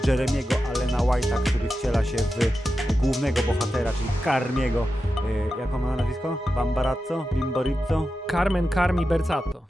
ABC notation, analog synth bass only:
X:1
M:4/4
L:1/16
Q:"Swing 16ths" 1/4=126
K:G#m
V:1 name="Analog synth bass" clef=bass
G,,, z F,,, z3 G,,,4 B,,,3 D,, z G,,, | G,,, z F,,, z3 G,,,4 z D,, C,, z G,, D,, | G,,, z F,,, z3 G,,,4 B,,,3 D,, z G,,, | G,,, z F,,, z3 G,,,4 z3 G,,, z2 |
G,,, z F,,, z3 G,,,4 B,,,3 D,, z G,,, |]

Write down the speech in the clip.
Jeremiego Allena White'a, który wciela się w e, głównego bohatera, czyli Carmiego. E, Jak on ma na nazwisko? Bambarazzo? Bimborizzo? Carmen Carmi Berzato.